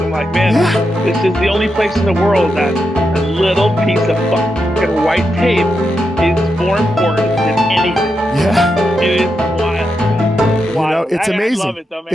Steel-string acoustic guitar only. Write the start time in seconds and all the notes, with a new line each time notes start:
0.34 D3 G#3 B3 E4
0.54 D3 G#3 B3 E4
0.75 E3 A3 C4 E4
0.95 A3 C4 E4
1.55 muted steel-string acoustic guitar stroke
1.95 D3 A3 D4 F4
2.16 A3 D4 F4
2.35 F3 G3 C4 G4
2.56 G3 C4 G4
3.16 muted steel-string acoustic guitar stroke
3.57 D3 G#3 B3 E4
3.77 D3 G#3 B3 E4
3.97 E3 A3 C4 E4
4.17 A3 C4 E4
4.77 muted steel-string acoustic guitar stroke
5.17 D3 A3 D4 F4
5.37 A3 D4 F4
5.56 F3 G3 C4 G4
5.76 G3 C4 G4
6.37 muted steel-string acoustic guitar stroke
6.78 D3 G#3 B3 E4
6.98 D3 G#3 B3 E4
7.18 E3 A3 C4 E4
7.38 A3 C4 E4
7.98 muted steel-string acoustic guitar stroke
8.38 D3 A3 D4 F4
8.58 A3 D4 F4
8.78 F3 G3 C4 G4
8.99 G3 C4 G4
9.59 muted steel-string acoustic guitar stroke
9.99 D3 G#3 B3 E4
10.19 D3 G#3 B3 E4
10.38 A2 E3 A3 C4 E4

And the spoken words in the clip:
I'm like, man, Yeah. this is the only place in the world that a little piece of fucking white tape is more important than anything. Yeah. It is wild, man. You know, Wild. it's I- I amazing. love it, though, man.